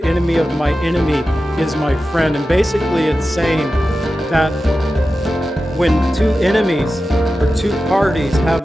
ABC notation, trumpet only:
X:1
M:4/4
L:1/8
Q:1/4=195
K:Fmix
V:1 name="Trumpet"
c z3 c2 G A | G3 F2 G B A- | A6 c d- | d3 z4 z |
z8 | z8 | z8 |]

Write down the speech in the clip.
enemy of my enemy is my friend. And basically, it's saying that when two enemies or two parties have